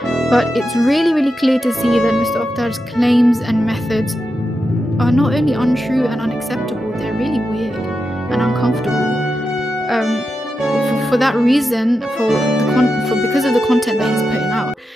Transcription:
0.01 tuba E1, trombone section B2 E3, french horn section G#3 E4, trumpet section E5
0.59 trumpet section G#5
1.18 trumpet section E5
1.61 trumpet section C#5
1.73 tuba A1, timpani A2, trombone section C#3 E3, french horn section A3 E4, trumpet section C#5
1.82 timpani A2
1.89 timpani A2
1.97 timpani A2
2.05 timpani A2
2.12 timpani A2
2.19 timpani A2
2.28 timpani A2
2.35 timpani A2
2.42 timpani A2
2.49 timpani A2
2.57 timpani A2
2.61 timpani A2, trumpet section E5
2.72 timpani A2
2.79 timpani A2
2.87 timpani A2, trumpet section A4
2.95 timpani A2
3.03 timpani A2
3.10 timpani A2
3.18 timpani A2
3.26 timpani A2
3.34 timpani A2
3.41 timpani A2
3.50 tuba A1, timpani A2, trombone section C#3 E3, french horn section A3 E4, trumpet section A4
3.58 timpani A2
3.65 timpani A2
3.74 timpani A2
3.82 timpani A2
3.91 timpani A2
3.99 timpani A2
4.07 timpani A2
4.14 timpani A2, french horn section F#4
4.22 timpani A2
4.31 timpani A2
4.38 timpani A2
4.45 timpani A2, french horn section E4
4.54 timpani A2
4.62 timpani A2
4.69 timpani A2
4.76 timpani A2, french horn section D4
4.85 timpani A2
4.92 timpani A2
5.00 timpani A2
5.06 timpani A2, french horn section C#4
5.17 timpani A2
5.24 timpani A2
5.36 tuba A1, trombone section A2, timpani D3, french horn section A3, trumpet section A4
5.96 tuba D2, trombone section D3, french horn section D4, trumpet section D5
6.25 tuba D2, trombone section D3, french horn section D4, trumpet section D5
6.53 tuba B1, trombone section B2, french horn section B3, trumpet section B4
6.73 tuba A1, trombone section A2, french horn section A3, trumpet section A4
6.91 tuba A1, trombone section A2, french horn section A3, trumpet section A4
7.69 tuba F#1, trombone section F#2, french horn section F#3, trumpet section F#4
8.27 tuba B1, trombone section B2, french horn section B3, trumpet section B4
8.70 tuba D2, trombone section D3, french horn section D4, trumpet section D5
8.85 tuba D2, timpani D3, trombone section D3 A3, french horn section F#4, trumpet section F#5
9.43 french horn section F#4, trumpet section F#5
9.99 french horn section D4, trumpet section D5
10.44 french horn section D4, trumpet section D5
10.57 tuba D2, trombone section A2 A3, french horn section C#4, trumpet section C#5
11.14 french horn section A3, trumpet section A4
12.00 french horn section C#4, trumpet section C#5
12.14 french horn section E4, trumpet section E5
12.28 tuba D2, trombone section F#3 A3, french horn section D4, trumpet section D5
12.66 french horn section F#4, trumpet section F#5
13.03 french horn section F#4, trumpet section F#5
13.42 french horn section A4, trumpet section A5
13.84 french horn section A4, trumpet section A5
13.98 tuba D2, trombone section F#3 A3, french horn section F#4, trumpet section F#5

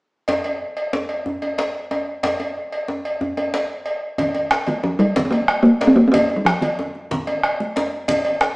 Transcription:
0.28 cowbell, djembe slap, djembe bass
0.44 cowbell, djembe tone
0.77 cowbell
0.93 djembe slap, djembe tone
1.09 cowbell
1.26 djembe bass
1.42 cowbell, djembe tone
1.58 cowbell, djembe slap
1.91 cowbell, djembe tone
2.23 cowbell, djembe slap, djembe bass
2.40 cowbell, djembe tone
2.72 cowbell
2.88 djembe tone
3.05 cowbell
3.21 djembe bass
3.37 cowbell, djembe tone
3.54 cowbell, djembe slap
3.86 cowbell
4.18 bombo low, cowbell, djembe bass, low conga
4.34 cowbell, djembe tone
4.51 bombo rim, djembe slap
4.66 talking drum D#3, cowbell, high conga
4.83 talking drum F3, djembe tone
4.99 talking drum G3, cowbell, djembe slap, high conga
5.16 bombo low, djembe slap, djembe bass, low conga
5.25 talking drum C4
5.31 talking drum A#3, cowbell, djembe tone, high conga
5.48 bombo rim, cowbell
5.63 talking drum A#3, high conga
5.81 cowbell, djembe slap, djembe tone
5.87 talking drum C4
5.96 talking drum A#3
6.08 talking drum C4
6.12 talking drum A#3, bombo low, cowbell, low conga, djembe bass
6.30 djembe tone
6.36 talking drum G3
6.45 talking drum F3, bombo rim, djembe slap
6.61 talking drum D#3, cowbell, high conga
6.79 djembe tone
6.95 djembe slap, high conga
7.11 bombo low, djembe slap, low conga, djembe bass
7.27 cowbell, djembe tone, high conga
7.43 bombo rim, cowbell
7.60 high conga
7.76 cowbell, djembe slap, djembe tone
8.08 bombo low, cowbell, djembe bass, low conga
8.24 cowbell, djembe tone
8.41 bombo rim, djembe slap

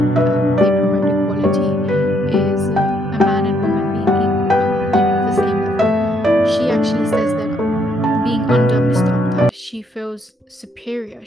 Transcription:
Already playing: ambient pad B2 F#3 D4, felt piano B2 F#3 D4 F#5
0.16 felt piano B4 E5
0.58 ambient pad G2 D3 B3, felt piano G3 D5
1.02 felt piano D4
1.44 felt piano G3 C#5
1.88 felt piano B4
2.34 felt piano G3
2.76 felt piano G5
3.20 ambient pad E3 B3, felt piano G3 G5
3.63 felt piano E4
4.07 felt piano G3 F#5
4.50 felt piano B4 G5
4.93 felt piano G3 F#5
5.37 felt piano G4
5.79 ambient pad A2 E3 D4, felt piano A3 E5
6.24 felt piano E4 D5
6.69 felt piano A3
7.12 ambient pad C#4, felt piano C#5
7.59 felt piano A3
8.04 felt piano A5
8.49 ambient pad B2 F#3 D4, felt piano B2 B4
8.95 felt piano F#3
9.38 felt piano B2 D5

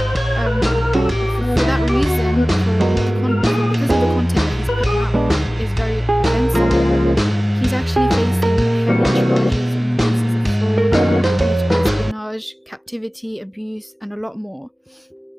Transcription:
Already playing: tonewheel organ G#1
0.00 tonewheel organ C5
0.15 tonewheel organ A#1 C#5, kick, ride
0.46 tonewheel organ B4
0.62 tonewheel organ B1 A#4, kick, snare, hi-hat pedal, ride
0.93 hollow-body jazz guitar G3 C#4 F#4, tonewheel organ A4, ride
1.08 tonewheel organ A1 G4, kick, ride
1.41 tonewheel organ B3
1.56 tonewheel organ C#2, kick, snare, hi-hat pedal, ride
1.60 tonewheel organ E4
1.87 tonewheel organ G4, ride
2.02 tonewheel organ D#2 F#4, kick, ride
2.36 tonewheel organ B3
2.49 tonewheel organ F#2, kick, snare, hi-hat pedal, ride
2.80 hollow-body jazz guitar G#3 B3 F#4 A#4, ride
2.96 tonewheel organ G#2, kick, ride
3.28 tonewheel organ A#4
3.43 tonewheel organ A#2 G#4, kick, snare, hi-hat pedal, ride
3.74 ride
3.89 tonewheel organ F2, hollow-body jazz guitar F3 B3 D#4 G#4, kick, ride
4.36 tonewheel organ D#2, kick, snare, hi-hat pedal, ride
4.52 tonewheel organ B1
4.67 tonewheel organ G#1 B4
4.83 tonewheel organ A#1 G#4, kick, ride
5.14 hollow-body jazz guitar G#3 B3 D4
5.30 tonewheel organ D2, kick, snare, hi-hat pedal, ride
5.46 tonewheel organ A#1
5.62 tonewheel organ G#1
5.77 tonewheel organ A#1, kick, ride
6.09 hollow-body jazz guitar G#4
6.24 tonewheel organ B1, hollow-body jazz guitar A#4, kick, snare, hi-hat pedal, ride
6.54 tonewheel organ F3 G#3 A#3 C#4 F4, hollow-body jazz guitar A#4, ride
6.70 tonewheel organ C#2, kick, ride
7.17 tonewheel organ G#2, kick, snare, hi-hat pedal, ride
7.64 tonewheel organ G2, kick, ride
7.81 tonewheel organ E2
7.96 tonewheel organ C2, hollow-body jazz guitar G#4
8.11 tonewheel organ F#2, hollow-body jazz guitar A#4, kick, snare, hi-hat pedal, ride
8.42 hollow-body jazz guitar A#4, ride
8.58 tonewheel organ A#2, kick, ride
8.88 tonewheel organ E3 G3 A#3 C4 F#4
9.04 tonewheel organ C3, kick, snare, hi-hat pedal, ride
9.36 ride
9.51 tonewheel organ B2, kick, ride
9.99 tonewheel organ A#2, kick, snare, hi-hat pedal, ride
10.45 tonewheel organ G#2, kick, ride
10.78 hollow-body jazz guitar A#4
10.92 tonewheel organ F#2 D#3 A#3 B3 C#4 F#4, hollow-body jazz guitar D#5, kick, snare, hi-hat pedal, ride
11.23 hollow-body jazz guitar C5, snare, ride
11.39 tonewheel organ F2, hollow-body jazz guitar C#5, kick, ride
11.70 hollow-body jazz guitar B4, snare
11.85 tonewheel organ G#1, hollow-body jazz guitar C#5, kick, snare, hi-hat pedal, ride

